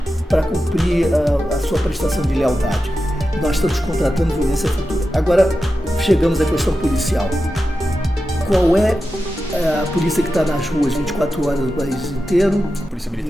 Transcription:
0.06 analog synth bass D#2, synth pluck G4, open hi-hat
0.18 closed hi-hat
0.30 synth pluck G5, kick, closed hi-hat
0.42 synth pluck A4, high conga
0.54 analog synth bass D#2, synth pluck G4, open hi-hat
0.67 synth pluck G4, closed hi-hat
0.79 kick, clap, closed hi-hat
0.91 synth pluck D5
1.03 analog synth bass D#2, synth pluck G4, open hi-hat, high conga, low conga
1.15 closed hi-hat
1.27 analog synth pad D3 G3 A#3 F4, kick, closed hi-hat
1.39 synth pluck G4, low conga
1.51 analog synth bass G1, synth pluck G4, open hi-hat
1.63 synth pluck A#4, closed hi-hat, high conga
1.75 synth pluck G4, kick, clap, closed hi-hat
2.00 analog synth bass A1, synth pluck A#4, supersaw synth D5, open hi-hat, low conga
2.12 synth pluck G5, closed hi-hat
2.24 synth pluck G4, kick, closed hi-hat
2.36 synth pluck A4, high conga
2.48 analog synth bass G1, open hi-hat
2.60 synth pluck A4, supersaw synth A5, closed hi-hat
2.72 synth pluck G4, kick, clap, closed hi-hat
2.84 synth pluck G4
2.96 analog synth bass G1, synth pluck G4, open hi-hat, high conga
3.09 closed hi-hat
3.20 analog synth pad G4, synth pluck D5, supersaw synth G5, kick, closed hi-hat
3.33 synth pluck A4, low conga
3.45 analog synth bass G1, synth pluck D4, supersaw synth F5, open hi-hat
3.57 closed hi-hat, high conga
3.69 synth pluck G4, kick, clap, closed hi-hat
3.93 analog synth bass G1, synth pluck G4, open hi-hat
4.05 closed hi-hat
4.17 synth pluck G5, kick, closed hi-hat
4.30 synth pluck A4, high conga
4.42 analog synth bass G1, synth pluck G4, open hi-hat
4.54 synth pluck G4, closed hi-hat
4.66 kick, clap, closed hi-hat
4.78 synth pluck D5
4.90 analog synth bass G1, synth pluck G4, open hi-hat, high conga, low conga
5.02 closed hi-hat
5.14 analog synth pad C3 D#4, kick, closed hi-hat
5.26 synth pluck G4, low conga
5.38 analog synth bass C2, synth pluck G4, open hi-hat
5.50 synth pluck A#4, closed hi-hat, high conga
5.62 synth pluck G4, kick, clap, closed hi-hat
5.87 analog synth bass D2, synth pluck A#4, supersaw synth A#4, open hi-hat, low conga
5.99 synth pluck G5, closed hi-hat
6.11 synth pluck G4, kick, closed hi-hat
6.23 synth pluck A4, high conga
6.35 analog synth bass C2, supersaw synth D5, open hi-hat
6.47 synth pluck A4, closed hi-hat
6.59 synth pluck G4, supersaw synth D#5, kick, clap, closed hi-hat
6.71 synth pluck G4
6.84 analog synth bass C2, synth pluck G4, open hi-hat, high conga
6.96 closed hi-hat
7.08 analog synth pad D#4, synth pluck D5, supersaw synth G5, kick, closed hi-hat
7.20 synth pluck A4, low conga
7.32 analog synth bass D#2, synth pluck D4, open hi-hat
7.44 closed hi-hat, high conga
7.56 synth pluck G4, kick, clap, closed hi-hat
7.80 analog synth bass D#2, synth pluck G4, open hi-hat
7.92 closed hi-hat
8.05 synth pluck G5, kick, closed hi-hat
8.17 synth pluck A4, high conga
8.29 analog synth bass D#2, synth pluck G5, open hi-hat
8.41 synth pluck D5, closed hi-hat
8.53 kick, clap, closed hi-hat
8.65 synth pluck A4
8.77 analog synth bass D#2, synth pluck G5, open hi-hat, high conga, low conga
8.89 synth pluck G4, closed hi-hat
9.01 analog synth pad D3 G3 A#3 F4, synth texture F5 F6, downlifter, maracas
9.13 synth pluck G4, low conga, maracas
9.26 synth pluck G4
9.38 synth pluck A#4, high conga, maracas
9.50 synth pluck G4, maracas
9.62 maracas
9.74 synth pluck A#4, supersaw synth A#4, low conga
9.86 synth pluck G5, maracas
9.98 synth pluck G4, maracas
10.10 synth pluck A4, high conga, maracas
10.22 supersaw synth D5
10.34 synth pluck A4, maracas
10.46 synth pluck G4, supersaw synth C5, maracas
10.58 synth pluck G4, maracas
10.71 synth pluck G4, supersaw synth A#4, high conga
10.83 maracas
10.95 synth pluck D5, maracas
11.07 synth pluck A4, low conga, maracas
11.19 synth pluck D4
11.31 high conga, maracas
11.43 synth pluck G4, maracas
11.56 maracas
11.68 synth pluck G4
11.79 maracas
11.92 synth pluck G5, maracas
12.04 synth pluck A4, high conga, maracas
12.16 synth pluck G4
12.28 synth pluck G4, maracas
12.40 maracas
12.52 synth pluck D5, maracas
12.64 synth pluck G4, high conga, low conga
12.76 maracas

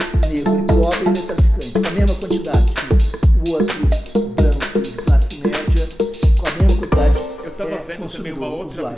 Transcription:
0.00 clap, tambourine
0.14 kick
0.23 open hi-hat, tambourine, high bongo
0.37 closed hi-hat, tambourine
0.46 synth stab G3 E4 F4 A4, closed hi-hat, tambourine
0.68 synth stab G3 E4 F4 A4, kick, open hi-hat, tambourine, high bongo
0.83 closed hi-hat, tambourine
0.92 clap, tambourine
1.06 synth stab G3 E4 F4 A4, closed hi-hat
1.15 open hi-hat, tambourine
1.29 cross-stick, tambourine
1.38 kick, closed hi-hat, tambourine
1.61 open hi-hat, tambourine
1.75 synth stab G3 E4 F4 A4, cross-stick, tambourine
1.84 clap, tambourine
1.98 kick
2.08 open hi-hat, tambourine
2.22 closed hi-hat, tambourine
2.30 synth stab G3 E4 F4 A4, closed hi-hat, tambourine
2.45 open hi-hat
2.53 synth stab G3 E4 F4 A4, kick, open hi-hat, tambourine
2.67 closed hi-hat, tambourine
2.76 clap, tambourine
2.91 synth stab G3 E4 F4 A4, kick, closed hi-hat
3.00 open hi-hat, tambourine
3.13 cross-stick, tambourine
3.23 kick, closed hi-hat, tambourine
3.46 open hi-hat, tambourine
3.60 synth stab G#3 F4 F#4 A#4, cross-stick, tambourine
3.69 clap, tambourine
3.83 kick
3.91 open hi-hat, tambourine, high bongo
4.06 closed hi-hat, tambourine
4.15 synth stab G#3 F4 F#4 A#4, closed hi-hat, tambourine
4.38 synth stab G#3 F4 F#4 A#4, kick, open hi-hat, tambourine, high bongo
4.52 closed hi-hat, tambourine
4.61 clap, tambourine
4.75 synth stab G#3 F4 F#4 A#4, closed hi-hat
4.84 open hi-hat, tambourine
4.98 cross-stick, tambourine
5.07 kick, closed hi-hat, tambourine
5.22 closed hi-hat
5.30 open hi-hat, tambourine
5.44 synth stab G#3 F4 F#4 A#4, cross-stick, tambourine
5.53 clap, tambourine
5.68 kick
5.76 open hi-hat, tambourine
5.91 closed hi-hat, tambourine
6.00 synth stab G#3 F4 F#4 A#4, closed hi-hat, tambourine
6.13 open hi-hat, tambourine
6.22 kick, open hi-hat, tambourine
6.37 closed hi-hat, tambourine
6.45 clap, tambourine
6.60 kick, closed hi-hat
6.69 synth stab G#3 F4 F#4 A#4, open hi-hat, tambourine
6.83 cross-stick, tambourine
6.92 sub bass A#1, synth stab C4 A4 A#4 D5, kick, crash

